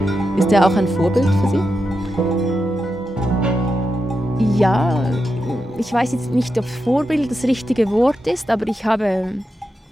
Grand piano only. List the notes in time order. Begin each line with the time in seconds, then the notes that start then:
Already playing: G2
0.39 F#3 E4 B4
1.25 G2
2.17 F#3 E4 B4
3.16 B1
3.23 B2
3.30 F#3
3.38 D4
3.44 C#5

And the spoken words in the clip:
Ist der auch ein Vorbild für Sie? Ja, ich weiß jetzt nicht, ob Vorbild das richtige Wort ist, aber ich habe